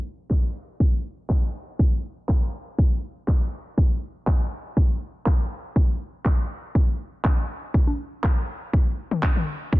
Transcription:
0.30 kick medium
0.30 clap loud
0.80 kick loud
1.30 kick loud
1.30 clap loud
1.79 kick loud
2.29 kick loud
2.29 clap loud
2.78 kick loud
3.28 kick loud
3.28 clap loud
3.78 kick loud
4.27 kick loud
4.27 clap loud
4.77 kick loud
5.26 kick loud
5.26 clap loud
5.76 kick loud
6.25 kick loud
6.25 clap loud
6.75 kick loud
7.25 kick loud
7.25 clap loud
7.25 high conga medium
7.74 kick loud
7.87 high conga medium
8.24 kick loud
8.24 clap loud
8.73 kick loud
9.11 mid tom medium
9.23 kick loud
9.23 clap loud
9.23 high conga medium
9.36 mid tom medium
9.73 kick loud

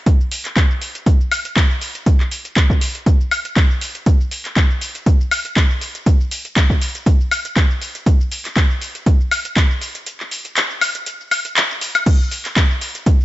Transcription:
0.06 kick loud
0.06 closed hi-hat medium
0.06 shaker soft
0.21 shaker soft
0.31 open hi-hat loud
0.31 shaker medium
0.45 clap soft
0.45 closed hi-hat medium
0.45 shaker soft
0.56 kick loud
0.56 clap loud
0.56 closed hi-hat medium
0.56 shaker soft
0.71 shaker soft
0.82 open hi-hat loud
0.82 shaker medium
0.95 closed hi-hat medium
0.95 shaker soft
1.06 kick loud
1.06 closed hi-hat medium
1.06 shaker soft
1.21 shaker soft
1.32 open hi-hat loud
1.32 high woodblock medium
1.32 shaker medium
1.45 closed hi-hat medium
1.45 shaker soft
1.56 kick loud
1.56 clap loud
1.56 closed hi-hat medium
1.56 shaker soft
1.71 shaker soft
1.81 open hi-hat loud
1.81 shaker medium
1.95 closed hi-hat medium
1.95 shaker soft
2.06 kick loud
2.06 closed hi-hat medium
2.06 shaker soft
2.20 clap soft
2.20 shaker soft
2.31 open hi-hat loud
2.31 shaker medium
2.45 closed hi-hat soft
2.45 shaker soft
2.56 kick loud
2.56 clap loud
2.56 closed hi-hat medium
2.56 shaker soft
2.70 kick medium
2.70 shaker soft
2.81 open hi-hat loud
2.81 shaker medium
2.95 closed hi-hat soft
2.95 shaker soft
3.06 kick loud
3.06 closed hi-hat medium
3.06 shaker soft
3.21 shaker soft
3.31 open hi-hat loud
3.31 high woodblock medium
3.31 shaker medium
3.45 closed hi-hat soft
3.45 shaker soft
3.56 kick loud
3.56 clap loud
3.56 closed hi-hat medium
3.56 shaker soft
3.71 shaker soft
3.81 open hi-hat loud
3.81 shaker medium
3.95 closed hi-hat soft
3.95 shaker soft
4.06 kick loud
4.06 closed hi-hat medium
4.06 shaker soft
4.21 shaker soft
4.31 open hi-hat loud
4.31 shaker medium
4.45 clap soft
4.45 closed hi-hat soft
4.45 shaker soft
4.56 kick loud
4.56 clap loud
4.56 closed hi-hat medium
4.56 shaker soft
4.71 shaker soft
4.81 open hi-hat loud
4.81 shaker medium
4.95 closed hi-hat medium
4.95 shaker soft
5.06 kick loud
5.06 closed hi-hat medium
5.06 shaker soft
5.21 shaker soft
5.31 open hi-hat loud
5.31 high woodblock medium
5.31 shaker medium
5.45 closed hi-hat soft
5.45 shaker soft
5.56 kick loud
5.56 clap loud
5.56 closed hi-hat medium
5.56 shaker soft
5.71 shaker soft
5.81 open hi-hat loud
5.81 shaker medium
5.95 closed hi-hat medium
5.95 shaker soft
6.06 kick loud
6.06 closed hi-hat medium
6.06 shaker soft
6.21 shaker soft
6.31 open hi-hat loud
6.31 shaker medium
6.45 closed hi-hat medium
6.45 shaker soft
6.56 kick loud
6.56 clap loud
6.56 closed hi-hat medium
6.56 shaker soft
6.70 kick medium
6.70 shaker soft
6.81 open hi-hat loud
6.81 shaker medium
6.95 closed hi-hat medium
6.95 shaker soft
7.06 kick loud
7.06 closed hi-hat medium
7.06 shaker soft
7.21 shaker soft
7.31 open hi-hat loud
7.31 high woodblock medium
7.31 shaker medium
7.45 closed hi-hat medium
7.45 shaker soft
7.56 kick loud
7.56 clap loud
7.56 closed hi-hat medium
7.56 shaker soft
7.71 shaker soft
7.82 open hi-hat loud
7.82 shaker medium
7.95 closed hi-hat medium
7.95 shaker soft
8.06 kick loud
8.06 closed hi-hat medium
8.06 shaker soft
8.21 shaker soft
8.32 open hi-hat loud
8.32 shaker medium
8.45 clap soft
8.45 closed hi-hat medium
8.45 shaker soft
8.56 kick loud
8.56 clap loud
8.56 closed hi-hat medium
8.56 shaker soft
8.71 shaker soft
8.81 open hi-hat loud
8.81 shaker medium
8.95 closed hi-hat medium
8.95 shaker soft
9.06 kick loud
9.06 closed hi-hat medium
9.06 shaker soft
9.21 shaker soft
9.31 open hi-hat loud
9.31 high woodblock medium
9.31 shaker medium
9.45 closed hi-hat medium
9.45 shaker soft
9.56 kick loud
9.56 clap loud
9.56 closed hi-hat medium
9.56 shaker soft
9.71 shaker soft
9.81 open hi-hat loud
9.81 shaker medium
9.95 closed hi-hat medium
9.95 shaker soft
10.06 closed hi-hat medium
10.06 shaker soft
10.20 clap soft
10.20 shaker soft
10.31 open hi-hat loud
10.31 shaker medium
10.45 closed hi-hat medium
10.45 shaker soft
10.56 clap loud
10.56 closed hi-hat medium
10.56 shaker soft
10.71 shaker soft
10.81 open hi-hat loud
10.81 high woodblock medium
10.81 shaker medium
10.95 closed hi-hat medium
10.95 shaker soft
11.06 closed hi-hat medium
11.06 shaker soft
11.21 shaker soft
11.31 open hi-hat loud
11.31 high woodblock medium
11.31 shaker medium
11.45 closed hi-hat medium
11.45 shaker soft
11.56 clap loud
11.56 closed hi-hat medium
11.56 shaker soft
11.71 shaker soft
11.81 open hi-hat loud
11.81 shaker medium
11.95 closed hi-hat medium
11.95 high woodblock medium
11.95 shaker soft
12.06 kick loud
12.06 closed hi-hat medium
12.06 crash medium
12.06 shaker soft
12.21 shaker soft
12.31 open hi-hat loud
12.31 shaker medium
12.45 clap soft
12.45 closed hi-hat medium
12.45 shaker soft
12.56 kick loud
12.56 clap loud
12.56 closed hi-hat medium
12.56 shaker soft
12.71 shaker soft
12.81 open hi-hat loud
12.81 shaker medium
12.95 closed hi-hat medium
12.95 shaker soft
13.06 kick loud
13.06 closed hi-hat medium
13.06 shaker soft
13.21 shaker soft

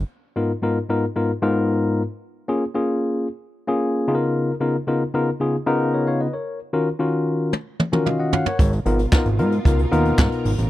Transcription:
0.36 0.51 G#2 medium
0.36 0.51 B3 medium
0.36 0.51 D#4 medium
0.36 0.51 F4 medium
0.36 0.51 A#4 medium
0.62 0.77 G#2 medium
0.62 0.77 B3 medium
0.62 0.78 D#4 medium
0.62 0.78 F4 medium
0.62 0.78 A#4 loud
0.89 1.04 G#2 medium
0.89 1.04 B3 medium
0.89 1.04 D#4 medium
0.89 1.04 F4 medium
0.89 1.05 A#4 loud
1.16 1.31 G#2 medium
1.16 1.31 B3 medium
1.16 1.31 D#4 medium
1.16 1.31 F4 medium
1.16 1.31 A#4 loud
1.42 2.01 G#2 loud
1.42 2.02 B3 loud
1.42 2.02 D#4 loud
1.42 2.02 F4 loud
1.42 2.02 A#4 loud
2.48 2.63 A#3 loud
2.48 2.63 C#4 medium
2.48 2.63 F4 medium
2.48 2.64 G#4 loud
2.74 3.27 A#3 medium
2.74 3.27 C#4 medium
2.74 3.27 F4 medium
2.74 3.27 G#4 medium
3.68 4.08 A#3 medium
3.68 4.08 C#4 medium
3.68 4.07 F4 medium
3.68 4.07 G#4 loud
4.08 4.50 C#3 medium
4.08 4.50 B3 medium
4.08 4.50 D#4 medium
4.08 4.50 F4 medium
4.08 4.14 G#4 medium
4.15 4.54 A#4 loud
4.60 4.75 C#3 medium
4.60 4.76 B3 medium
4.60 4.76 D#4 medium
4.60 4.76 F4 medium
4.60 4.76 A#4 medium
4.87 5.02 C#3 medium
4.87 5.02 B3 medium
4.87 5.02 D#4 medium
4.87 5.03 F4 medium
4.87 5.03 A#4 medium
5.14 5.29 C#3 medium
5.14 5.29 B3 medium
5.14 5.29 D#4 medium
5.14 5.29 F4 medium
5.14 5.29 A#4 loud
5.40 5.55 C#3 medium
5.40 5.55 B3 medium
5.40 5.55 D#4 medium
5.40 5.56 F4 medium
5.40 5.56 G#4 medium
5.66 6.26 C#3 loud
5.66 6.26 B3 loud
5.66 6.26 D#4 loud
5.66 6.26 F4 medium
5.66 5.93 A#4 loud
5.94 6.07 A#4 medium
5.94 6.06 C#5 medium
6.07 6.20 C#5 medium
6.07 6.20 F5 medium
6.21 6.33 B4 medium
6.21 6.33 D#5 medium
6.33 6.59 A#4 medium
6.33 6.59 C#5 medium
6.73 6.88 D#3 medium
6.73 6.88 C#4 medium
6.73 6.88 F4 medium
6.73 6.88 F#4 medium
6.73 6.88 A#4 loud
6.99 7.51 D#3 medium
6.99 7.51 C#4 medium
6.99 7.52 F4 medium
6.99 7.52 F#4 medium
6.99 7.52 A#4 medium
7.53 high tom medium
7.80 mid tom medium
7.92 8.44 D#3 medium
7.92 8.45 C#4 medium
7.92 8.45 F4 medium
7.92 8.45 F#4 medium
7.92 8.06 A#4 loud
7.92 mid tom medium
8.06 8.19 D#5 medium
8.06 8.31 F5 medium
8.06 mid tom medium
8.20 8.32 D#5 medium
8.20 8.32 F#5 medium
8.33 8.45 C#5 medium
8.33 8.45 F5 medium
8.33 8.57 F#5 medium
8.33 floor tom loud
8.46 8.72 A#4 medium
8.46 8.71 C#5 medium
8.46 floor tom loud
8.59 8.80 G#1 loud
8.59 10.69 B2 medium
8.59 10.69 F4 loud
8.59 10.69 A#4 medium
8.59 kick loud
8.59 closed hi-hat loud
8.72 closed hi-hat medium
8.86 9.07 G#1 loud
8.86 9.00 B3 medium
8.86 9.01 D#4 medium
8.86 9.01 F4 medium
8.86 9.01 A#4 medium
8.86 closed hi-hat medium
8.99 closed hi-hat medium
9.12 9.27 B3 loud
9.12 9.27 D#4 medium
9.12 9.27 F4 medium
9.12 9.27 A#4 loud
9.12 kick loud
9.12 snare loud
9.12 clap medium
9.25 9.40 G#1 loud
9.25 closed hi-hat soft
9.39 9.60 G#2 loud
9.39 9.54 B3 medium
9.39 9.54 D#4 medium
9.39 9.54 F4 medium
9.39 9.54 A#4 loud
9.39 closed hi-hat medium
9.52 closed hi-hat medium
9.65 9.86 C#2 loud
9.65 9.80 B3 medium
9.65 9.80 D#4 medium
9.65 9.80 F4 medium
9.65 9.80 A#4 medium
9.65 kick loud
9.65 closed hi-hat loud
9.79 closed hi-hat medium
9.92 10.13 D#2 loud
9.92 10.51 B3 loud
9.92 10.51 D#4 medium
9.92 10.51 F4 loud
9.92 10.51 A#4 loud
9.92 closed hi-hat medium
10.05 closed hi-hat medium
10.18 10.29 G#2 medium
10.18 kick loud
10.18 snare loud
10.18 clap medium
10.32 closed hi-hat medium
10.45 10.55 G#1 loud
10.45 open hi-hat loud
10.58 10.69 A1 medium
10.58 closed hi-hat medium

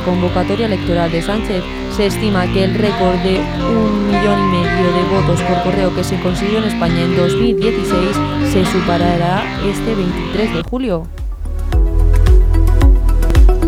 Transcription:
0.08 1.08 G2 medium
0.08 1.07 D3 medium
0.08 1.08 G3 medium
1.08 2.08 C3 medium
1.08 2.09 G3 medium
1.08 2.10 C4 medium
2.08 2.83 A#2 medium
2.08 2.84 F3 medium
2.08 2.85 A#3 medium
2.85 3.84 F2 medium
2.85 3.85 C3 medium
2.85 3.84 F3 medium
2.85 3.35 A#3 medium
3.35 3.59 D4 medium
3.60 3.95 C4 medium
3.85 4.11 F2 medium
3.85 4.10 C3 medium
3.85 4.09 F3 medium
4.12 4.61 G2 medium
4.12 4.61 D3 medium
4.12 4.62 G3 medium
4.12 4.61 F4 medium
4.62 4.86 A#2 medium
4.62 4.86 F3 medium
4.62 4.87 A#3 medium
4.62 4.74 G4 medium
4.76 5.00 F4 medium
4.86 5.11 G2 medium
4.86 5.11 D3 medium
4.86 5.11 G3 medium
5.01 5.12 D4 medium
5.14 5.33 G2 medium
5.14 5.33 D3 medium
5.14 5.37 A#3 medium
5.36 5.61 C3 medium
5.36 5.84 F3 medium
5.36 5.61 G3 medium
5.36 5.87 A#3 medium
5.36 5.61 C4 medium
5.62 6.11 G2 medium
5.62 6.12 D3 medium
5.62 6.12 G3 medium
6.12 6.36 F2 medium
6.12 6.37 C3 medium
6.12 6.37 F3 medium
6.38 6.87 A#2 medium
6.38 6.87 F3 medium
6.38 6.87 A#3 medium
6.87 7.11 C3 medium
6.87 7.12 G3 medium
6.87 7.12 C4 medium
6.87 7.85 G4 medium
7.12 7.37 C#3 medium
7.12 7.37 G#3 medium
7.12 7.38 C#4 medium
7.38 muted distorted electric guitar stroke medium
7.61 7.86 F3 medium
7.61 7.86 C4 medium
7.61 7.87 F4 loud
7.86 8.11 C#3 medium
7.86 8.11 G#3 medium
7.86 8.11 C#4 medium
7.86 8.00 D4 medium
8.02 8.13 C4 medium
8.10 8.61 G2 medium
8.10 8.61 D3 medium
8.10 8.62 G3 loud
8.14 8.38 D4 medium
8.41 8.63 C4 medium
8.62 8.86 A#2 medium
8.62 8.87 F3 medium
8.62 10.10 G3 medium
8.62 8.87 A#3 medium
8.87 9.11 G2 medium
8.87 9.11 D3 medium
8.87 9.12 G3 medium
9.12 9.32 G2 medium
9.12 9.33 D3 medium
9.36 9.61 C3 medium
9.36 9.62 G3 medium
9.36 9.62 C4 loud
9.62 10.11 G2 medium
9.62 10.12 D3 medium
9.62 10.12 G3 medium
10.12 10.36 F2 medium
10.12 10.36 C3 medium
10.12 10.36 F3 loud
10.36 10.61 A#2 medium
10.36 10.61 F3 medium
10.36 10.61 A#3 medium

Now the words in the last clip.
convocatoria electoral de Sánchez. Se estima que el récord de un millón y medio de votos por correo que se consiguió en España en 2016 se superará este 23 de julio.